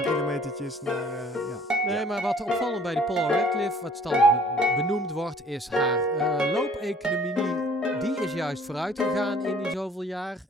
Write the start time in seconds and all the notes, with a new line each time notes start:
0.05 F#4 A#4 C5 D#5 F5
0.86 F#4 A#4 D#5 F5
1.35 F#4 A#4
1.70 F#5
2.17 F5
2.48 F#4 A#4 D#5 E5 F5
2.68 D#5
2.96 F#4 A#4 F5
3.16 F5
3.29 F#4 A#4 C#5 F#5
3.33 F5
3.44 F#5
4.10 F#4 A#4 C#5 F#5
4.14 G#5
4.58 F#4 A#4 F#5
4.62 F#5
5.72 F#4 A#4 C#5 F#5
6.20 F#4 A#4 F#5
6.40 C#5
6.56 G#4 D#5
7.05 D#5
7.36 C4 G#4 C5 D#5
7.82 C4 G#4 A#4 D#5
8.17 C5
8.98 C4 G#4 C5 D#5
9.45 C4 G#4 D#5
9.65 C#5